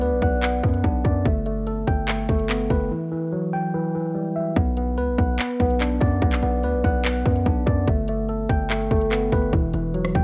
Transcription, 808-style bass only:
0.01 0.13 D2 loud
0.12 0.22 B1 loud
0.22 0.62 B1 loud
0.63 0.83 F#2 loud
0.84 1.04 B1 loud
1.05 1.25 F#2 loud
1.25 1.85 G1 loud
1.87 2.27 G1 loud
2.29 2.69 G1 loud
2.70 2.90 G1 loud
4.56 4.99 B1 loud
4.98 5.10 C#2 loud
5.08 5.18 B1 loud
5.18 5.38 B1 loud
5.60 6.00 B1 loud
6.01 6.21 F#2 loud
6.22 6.42 B1 loud
6.43 6.65 B1 loud
6.63 6.75 D2 loud
6.74 6.83 B1 loud
6.84 7.24 B1 loud
7.25 7.45 F#2 loud
7.46 7.66 B1 loud
7.67 7.87 F#2 loud
7.87 8.47 G1 loud
8.49 8.89 G1 loud
8.91 9.31 G1 loud
9.32 9.52 G1 loud
9.53 9.73 E1 loud
9.74 10.13 E1 loud
10.15 10.23 E1 loud

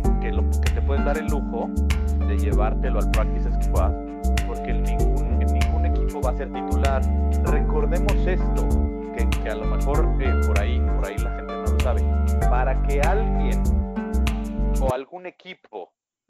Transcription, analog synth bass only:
0.04 0.32 G1 medium
0.35 0.99 D2 loud
0.97 1.13 G1 medium
1.77 2.49 D2 medium
2.52 3.73 G1 medium
3.75 3.91 D2 loud
4.24 4.36 C2 loud
4.68 4.96 G1 medium
4.99 5.27 G1 medium
5.30 5.94 D2 medium
5.92 6.08 G1 medium
6.72 7.44 D2 medium
7.47 8.68 G1 medium
8.70 8.86 D2 loud
9.19 9.31 C2 medium
9.64 9.91 G1 medium
9.94 10.22 G1 medium
10.25 10.89 D2 loud
10.87 11.02 G1 medium
11.66 12.39 D2 medium
12.41 13.63 G1 medium
13.65 13.81 D2 loud
14.14 14.25 C2 medium
14.58 14.86 G1 medium

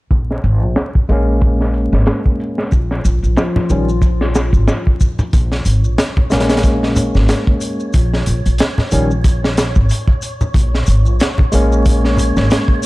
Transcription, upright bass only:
0.11 0.40 A#1 medium
0.44 0.62 G#1 medium
0.62 0.75 A#1 medium
1.09 1.89 A#1 medium
1.93 2.05 G#1 medium
2.72 3.01 A#1 medium
3.05 3.21 A#1 medium
3.23 3.36 A#1 medium
3.70 4.50 A#1 medium
4.53 4.66 G#1 medium
5.33 5.62 A#1 medium
5.66 5.84 G#1 medium
5.84 5.97 A#1 medium
6.31 7.11 A#1 medium
7.15 7.27 G#1 medium
7.94 8.23 A#1 medium
8.27 8.43 A#1 medium
8.46 8.58 A#1 medium
8.92 9.72 A#1 medium
9.76 9.88 G#1 medium
10.54 10.84 A#1 medium
10.88 11.06 G#1 medium
11.06 11.18 A#1 medium
11.53 12.33 A#1 medium
12.37 12.49 G#1 medium

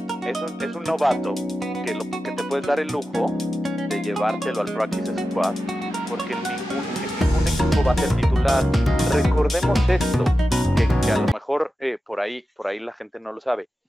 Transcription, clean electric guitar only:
0.09 0.13 A#4 medium
0.22 0.29 F#4 medium
0.35 0.45 D#5 medium
0.60 0.70 A#3 medium
0.86 0.89 D#3 medium
1.11 1.15 B3 medium
1.62 1.71 B3 medium
1.75 1.81 B3 medium
1.87 1.97 D#4 medium
2.13 2.17 F#4 medium
2.25 2.32 D#4 medium
2.38 2.48 B4 medium
2.64 2.73 F#3 medium
2.89 2.93 B2 medium
3.14 3.18 C#4 medium
3.65 3.75 C#4 medium
3.78 3.84 C#4 medium
3.91 4.00 F4 medium
4.16 4.20 G#4 medium
4.29 4.35 F4 medium
4.42 4.51 C#5 medium
4.67 4.77 G#3 medium
4.92 4.96 F#3 medium
5.18 5.22 F#4 medium
5.69 5.78 F#4 medium
5.82 5.88 F#4 medium
5.94 6.04 A#4 medium
6.20 6.23 C#5 medium
6.32 6.39 A#4 medium
6.45 6.55 F#5 medium
6.71 6.80 C#4 medium
6.96 7.00 F#3 medium
7.21 7.25 D#4 medium
7.72 7.82 D#4 medium
7.85 7.91 D#4 medium
7.98 8.07 F#4 medium
8.23 8.27 A#4 medium
8.36 8.42 F#4 medium
8.48 8.58 D#5 medium
8.74 8.83 A#3 medium
8.99 9.03 D#3 medium
9.25 9.29 B3 medium
9.75 9.85 B3 medium
9.88 9.95 B3 medium
10.01 10.11 D#4 medium
10.26 10.30 F#4 medium
10.39 10.46 D#4 medium
10.52 10.61 B4 medium
10.77 10.87 F#3 medium
11.03 11.06 B2 medium
11.28 11.32 C#4 medium

